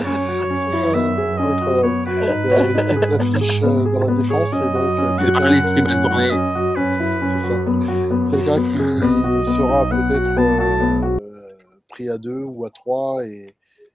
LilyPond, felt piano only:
\new Staff \with { instrumentName = "Felt piano" } { \time 5/4 \key gis \minor \tempo 4 = 134 cis'8 fis'8 cis'8 e'8 b8 gis'8 cis'8 fis'8 b8 fis'8 | dis'8 fis'8 dis'8 gis'8 b8 gis'8 b8 gis'8 b8 gis'8 | cis'8 fis'8 cis'8 fis'8 cis'8 ais'8 cis'8 fis'8 cis'8 fis'8 | cis'8 e'8 cis'8 fis'8 b8 fis'8 b8 fis'8 b8 gis'8 |
b8 fis'8 b8 dis'8 b8 fis'8 b8 fis'8 b8 fis'8 | }